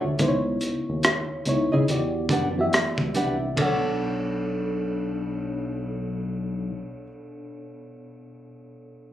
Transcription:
Already playing: B2 B3 D4 A4 C#5 E5
0.04 D2
0.19 C#2 C#3 B3 D#4 E4 C5, kick, closed hi-hat
0.28 C#5
0.61 closed hi-hat
0.89 D#2
1.03 cross-stick, closed hi-hat
1.45 C#2 C#3 B3 D#4 E4 C#5, closed hi-hat
1.72 C#3 B3 E4 G#4 D#5
1.88 E2 E3 B3 F#4 G4 D5, closed hi-hat
2.29 F#2 D4 G4 B4 F#5, kick, closed hi-hat
2.57 E3 B3 F#4 G4 E5
2.73 muted nylon-string guitar stroke, cross-stick, closed hi-hat
2.98 C#2, kick
3.14 C2 D4 G4 B4 F#5, closed hi-hat
3.53 B2 B3 D4
3.57 B1 D4 A4 C#5, kick, ride bell
3.61 A4 F#5
3.65 C#5

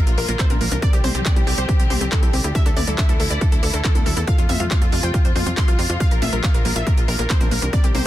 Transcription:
Already playing: D3 F3 A#3 F4, impact
0.07 A#1 F4, closed hi-hat
0.18 A#1 A#4, open hi-hat
0.28 A#1 A#3 A#4, closed hi-hat
0.39 A#3 C5, kick, clap, closed hi-hat
0.50 A#1 D4 A#4, closed hi-hat, mid tom
0.61 A#1 A#3 A#4, open hi-hat
0.72 C2 D4 A#4, closed hi-hat
0.82 G3 C4 G4 D5, kick, closed hi-hat
0.93 C2 C4 G4, closed hi-hat
1.04 C2 C5, open hi-hat, mid tom
1.15 C2 G4 C5, closed hi-hat
1.25 C4 D5, kick, clap, closed hi-hat
1.36 C2 E4 G4, closed hi-hat
1.47 C2 C4 G4, open hi-hat
1.58 C2 G4 C5, closed hi-hat
1.69 C4 G4, kick, closed hi-hat
1.79 C2 G4, closed hi-hat
1.90 C2 G4 C5, open hi-hat, mid tom
2.01 C2 C4 G4, closed hi-hat
2.12 C4 A4, kick, clap, closed hi-hat
2.23 C2 E4 G4, closed hi-hat
2.33 C2 C4 G4, open hi-hat
2.44 D2 E4 G4, closed hi-hat
2.55 E3 A3 D4 E4 E5, kick, closed hi-hat
2.66 D2 D4 A4, closed hi-hat
2.77 D2 D5, open hi-hat, mid tom
2.87 D2 A4 D5, closed hi-hat
2.98 D4 E5, kick, clap, closed hi-hat
3.09 D2 E4 A4, closed hi-hat
3.20 D2 D4 A4, open hi-hat
3.30 D2 A4 D5, closed hi-hat
3.41 D4 A4, kick, closed hi-hat
3.52 D2 A4, closed hi-hat
3.63 D2 A4 D5, open hi-hat
3.73 D2 D4 A4, closed hi-hat
3.84 D4 A4, kick, clap, closed hi-hat
3.95 D2 E4 A4, closed hi-hat, mid tom
4.06 D2 D4 A4, open hi-hat
4.17 E2 E4 A4, closed hi-hat
4.27 C3 F3 F4 F5, kick, closed hi-hat
4.38 F2 F4, closed hi-hat
4.49 F2 E5 F5, open hi-hat, mid tom
4.60 F2 F4 F5, closed hi-hat
4.71 F4 F5, kick, clap, closed hi-hat
4.81 F2 F4 A4, closed hi-hat
4.92 F2 F4, open hi-hat
5.03 F2 C5 G5, closed hi-hat
5.14 F4, kick, closed hi-hat
5.25 F2 C5, closed hi-hat
5.35 F2 F4 C5, open hi-hat, mid tom
5.46 F2 C4 F4, closed hi-hat
5.57 F5 C6, kick, clap, closed hi-hat
5.68 C2 F4 F5, closed hi-hat
5.79 F2 F4, open hi-hat
5.90 F2 F4, closed hi-hat
6.00 D3 A#3 F5, kick, closed hi-hat
6.11 A#1 A#3 A#4, closed hi-hat
6.22 A#1 A3 E5, open hi-hat, mid tom
6.33 A#1 A#4, closed hi-hat
6.43 A#3 F5, kick, clap, closed hi-hat
6.54 A#1 D4 A#4, closed hi-hat
6.65 A#1 A#3 A#4, open hi-hat
6.76 A#1 F4 E5, closed hi-hat
6.87 A#3 A#4, kick, closed hi-hat
6.97 A#1 F4, closed hi-hat
7.08 A#1 A#4, open hi-hat
7.19 A#1 A#3 A#4, closed hi-hat
7.30 A#3 C5, kick, clap, closed hi-hat
7.41 A#1 D4 A#4, closed hi-hat, mid tom
7.51 A#1 A#3 A#4, open hi-hat
7.62 C2 D4 A#4, closed hi-hat
7.73 D3 G3 C4 G4 D5, kick, closed hi-hat
7.84 C2 C4 G4, closed hi-hat
7.95 C2 A#3 C5, open hi-hat, mid tom

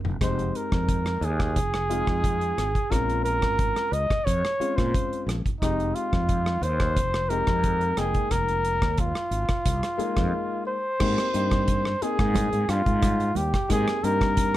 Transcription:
0.04 F1, floor tom
0.21 F1 G#3 C4 D#4 G4 C5, kick, cross-stick, closed hi-hat
0.39 closed hi-hat
0.55 A#4, closed hi-hat
0.72 F2, kick, cross-stick, closed hi-hat
0.89 kick, closed hi-hat
1.06 cross-stick, closed hi-hat
1.21 D#2 G#4, closed hi-hat
1.40 kick, cross-stick, closed hi-hat
1.56 F1, kick, closed hi-hat
1.74 cross-stick, closed hi-hat
1.89 G#3 C4 D#4 F4, closed hi-hat
2.07 F2, kick, cross-stick, closed hi-hat
2.24 kick, closed hi-hat
2.41 closed hi-hat
2.58 G#1, cross-stick, closed hi-hat
2.75 kick, closed hi-hat
2.90 A#1 G#3 C4 C#4 F4 A#4, kick, cross-stick, closed hi-hat
3.10 closed hi-hat
3.24 A#4, closed hi-hat
3.42 G#1, kick, cross-stick, closed hi-hat
3.59 kick, closed hi-hat
3.76 cross-stick, closed hi-hat
3.92 C#2 D#5, closed hi-hat
4.10 kick, cross-stick, closed hi-hat
4.25 F2 C#5, kick, closed hi-hat
4.45 cross-stick, closed hi-hat
4.60 G#3 C4 C#4 F4, muted fretless electric bass stroke, closed hi-hat
4.76 A#2 C5, kick, cross-stick, closed hi-hat
4.94 kick, closed hi-hat
5.10 muted fretless electric bass stroke, closed hi-hat
5.27 A#1, cross-stick, closed hi-hat
5.46 kick, closed hi-hat
5.61 F1 G#3 C4 D#4 G4, kick, cross-stick, closed hi-hat
5.80 closed hi-hat
5.95 F4, closed hi-hat
6.13 F2, kick, cross-stick, closed hi-hat
6.29 kick, closed hi-hat
6.46 cross-stick, closed hi-hat
6.62 D#2 C5, closed hi-hat
6.80 kick, cross-stick, closed hi-hat
6.96 F1, kick, closed hi-hat
7.14 cross-stick, closed hi-hat
7.30 G#3 C4 D#4 G4 A#4, closed hi-hat
7.47 F2, kick, cross-stick, closed hi-hat
7.64 kick, closed hi-hat
7.81 closed hi-hat
7.97 F1 G#3 A#3 D#4 G#4 G5, cross-stick, closed hi-hat
8.14 kick, closed hi-hat
8.31 F1 A#4, kick, cross-stick, closed hi-hat
8.48 closed hi-hat
8.65 closed hi-hat
8.82 D#2, kick, cross-stick, closed hi-hat
8.98 F4, kick, closed hi-hat
9.15 cross-stick, closed hi-hat
9.31 G#1, closed hi-hat
9.49 kick, cross-stick, closed hi-hat
9.65 C2, kick, closed hi-hat
9.83 cross-stick, closed hi-hat
9.97 G#3 A#3 D#4 G#4, muted fretless electric bass stroke, closed hi-hat
10.16 F2, kick, cross-stick, closed hi-hat
10.66 C5
10.99 G#2 A#3 C4 D#4 G4, kick, cross-stick, crash, muted conga
11.18 cross-stick, closed hi-hat
11.34 G2 A#3 C4 D#4 G4, closed hi-hat
11.51 kick, cross-stick, closed hi-hat
11.68 kick, closed hi-hat
11.85 cross-stick
12.02 A#3 C4 D#4 G#4, muted fretless electric bass stroke, closed hi-hat
12.19 G#2, kick, cross-stick, closed hi-hat
12.34 kick, cross-stick, closed hi-hat, muted conga, high conga
12.53 G#2, closed hi-hat
12.69 G2 F4, cross-stick, closed hi-hat
12.86 G#2, kick, closed hi-hat
13.02 kick, cross-stick, closed hi-hat, high conga
13.20 closed hi-hat
13.35 D#2 G4, closed hi-hat, muted conga, high conga
13.54 kick, cross-stick, closed hi-hat
13.69 G#2 A#3 C4 D#4 G4 G#4, kick, cross-stick, closed hi-hat, muted conga
13.88 cross-stick, closed hi-hat
14.03 G2 A#3 C4 D#4 G4 A#4, closed hi-hat
14.21 kick, cross-stick, closed hi-hat
14.37 kick, closed hi-hat

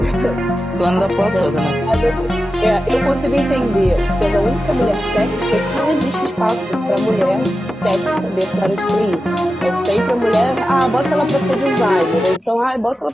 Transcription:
Already playing: F2 C3 A#3 F4 C#5 A#5
0.01 F1 F4
0.13 F#4 F5, low conga
0.37 F4
0.49 F5, low conga
0.73 F4
0.85 F5, low conga
0.97 A#3 F4 A#4
1.09 F4 A#4
1.21 F5, low conga
1.45 F4
1.57 G#4 F5, low conga
1.82 F4
1.93 F1 G#3 D#4 G#4 F5, riser, low conga
2.17 F4
2.29 F#4 D#5 F5, low conga
2.53 F4
2.62 C5 F5, low conga
2.89 C4 F4
3.02 F5, low conga
3.26 F4
3.37 C4 F5, low conga
3.61 G#3 D#4 F4 G#4
3.66 C6
3.73 F5, low conga
3.85 F1
3.97 F4
4.09 F5, low conga
4.22 D#4
4.33 F4
4.45 F5, low conga
4.69 F4
4.81 G#3 D#4 G#4 F5, low conga
4.94 G#4
5.05 F4
5.17 G#3 C4 D#4 G#4, low conga
5.41 F4 A#4
5.53 C5, low conga
5.77 F1 F2 C3 D#3 G#3 D#4 F4, kick, riser
5.89 F4
6.01 F5, open hi-hat, low conga
6.14 F#4
6.25 F4, kick
6.37 F4 F5, low conga
6.49 open hi-hat
6.62 F4
6.73 C4 F5, kick, low conga
6.97 F4, open hi-hat
7.10 F5, low conga
7.21 C4, kick
7.34 F4 G#5
7.45 F3 C4 F4 F5, open hi-hat, low conga
7.69 F1 D#4 F4, kick
7.82 F4 F5, low conga
7.93 open hi-hat
8.06 D#4 F4
8.17 kick, low conga
8.41 F4, open hi-hat
8.54 F5, low conga
8.65 F3 C4 F4, kick
8.78 F4 G#4
8.89 F5, open hi-hat, low conga
9.13 F4, kick
9.25 F4 F5, low conga
9.37 open hi-hat
9.50 F4
9.61 F1 F#4 F5, kick, low conga
9.85 F4, open hi-hat
9.97 A#4 F5, low conga
10.09 kick
10.21 F4 G#4
10.33 C#5 F5, open hi-hat, low conga
10.57 F4, kick
10.70 F5, low conga
10.81 open hi-hat
10.94 F4
11.05 D#4 F5, kick, low conga
11.29 D#3 A#3 D#4 F4, open hi-hat
11.34 A#5
11.41 F5, low conga
11.53 F1, kick
11.65 F4 G#4
11.77 F5, open hi-hat, low conga
11.89 F#4
12.01 F4, kick
12.13 F5, low conga
12.25 open hi-hat

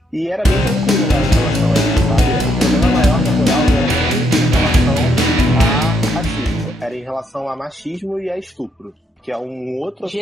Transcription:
0.45 C2 C3 G3 C4, kick, ride
0.66 C3 G3, ride
0.88 C3 G3 C4, snare, ride
1.09 G1 C3 G3 C4 E4, kick, ride
1.22 snare
1.32 A1 A2 E3 A3, kick, ride
1.53 A2 E3 C#4, ride
1.74 A2 E3 A3 E4, snare, ride
1.96 F#1 A2 E3 A4, kick, ride
2.16 B1 B2 F#3 B3, kick, ride
2.38 B1 B2 F#3, ride
2.61 B2 F#3 B3, snare, ride
2.82 B1 B2 F#3 B3 D4, kick, ride
2.94 snare
3.03 B1 B2 F#3 B3, kick, ride
3.25 B2 F#3 D4, ride
3.46 B2 F#3 B3 F#4, snare, ride
3.67 E1 E2 B2 E3, kick, ride
3.88 E1 E2 B2 E3, ride
4.10 E2 B2, ride
4.31 E2 B2 E3, snare, ride
4.53 E1 E2 B2 E3 G3, kick, ride
4.65 snare
4.74 E1 E2 B2 E3, kick, ride
4.95 E2 B2 G3, ride
5.17 E2 B2 E3 B3, snare, ride
5.38 E2 B2 E4, kick, ride
5.60 A1 A2 E3 A3, kick, ride
5.81 A1 A2 E3, ride
6.02 A2 E3 A3, snare, ride
6.24 A1 A2 E3 A3 D4, kick, ride
6.46 A1 A2 E3 A3, kick, snare
6.58 snare
6.66 A2 E3 D4
6.79 snare
6.87 A2 E3 A3 E4, snare
7.09 A1 A2 E3 A4, snare
7.22 snare

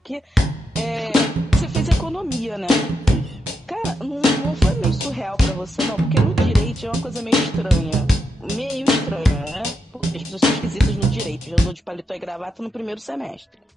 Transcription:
0.37 kick, closed hi-hat, muted conga
0.76 closed hi-hat, muted conga, high conga
1.14 snare, closed hi-hat
1.36 high conga
1.53 kick, closed hi-hat, muted conga, high conga, low conga
1.74 closed hi-hat, low conga
1.91 kick, closed hi-hat, muted conga
2.31 closed hi-hat, high conga
2.68 snare, closed hi-hat, muted conga
2.89 high conga
3.07 kick, closed hi-hat, muted conga, low conga
3.46 closed hi-hat, muted conga
3.84 closed hi-hat, high conga
4.23 snare, closed hi-hat, muted conga
4.45 high conga
4.62 kick, closed hi-hat, muted conga, high conga, low conga
4.84 closed hi-hat, low conga
5.00 closed hi-hat, muted conga
5.39 kick, snare, closed hi-hat, muted conga, high conga
5.79 snare
5.98 high tom, high conga
6.17 mid tom, muted conga, low conga
6.38 floor tom
6.55 kick, closed hi-hat, muted conga
6.76 closed hi-hat
6.93 closed hi-hat, muted conga, high conga
7.15 closed hi-hat
7.32 snare, closed hi-hat
7.54 high conga
7.71 kick, closed hi-hat, high conga, low conga
7.92 closed hi-hat, low conga
8.09 kick, closed hi-hat, muted conga
8.49 closed hi-hat, high conga
8.70 closed hi-hat
8.86 snare, closed hi-hat
9.08 high conga
9.25 kick, closed hi-hat, muted conga
9.47 closed hi-hat
9.64 closed hi-hat, muted conga
10.03 closed hi-hat, muted conga, high conga
10.25 closed hi-hat
10.42 snare, closed hi-hat, muted conga
10.63 high conga
10.80 kick, closed hi-hat, high conga, low conga
11.02 closed hi-hat, low conga
11.19 closed hi-hat
11.41 closed hi-hat
11.58 kick, closed hi-hat, muted conga, high conga

